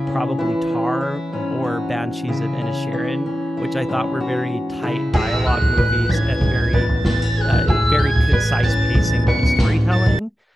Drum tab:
CC |----------------|----------------|x---------------|----------------|
SD |----------------|----------------|------------o---|------------o---|
T2 |----------------|----------------|------o---o-o--o|------o---o-o--o|
FT |----------------|----------------|o-oo--o-o-oo---o|o-oo--o-o-oo---o|
BD |----------------|----------------|o---o---o---o---|o---o---o---o---|